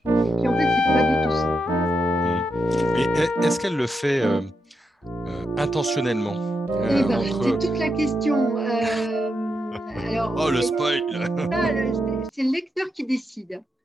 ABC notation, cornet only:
X:1
M:3/4
L:1/8
Q:1/4=74
K:Bb
V:1 name="Cornet"
z g2 G A2 | B4 z2 | F D3 E2 | F G F E F2 |
D2 E D F E |]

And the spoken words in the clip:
Et puis, en fait, c'est pas du tout ça. Mmh. Mais est-ce qu'elle le fait euh, intentionnellement eh ben, C'est toute la question. alors, oh, le spoil C'est le lecteur qui décide.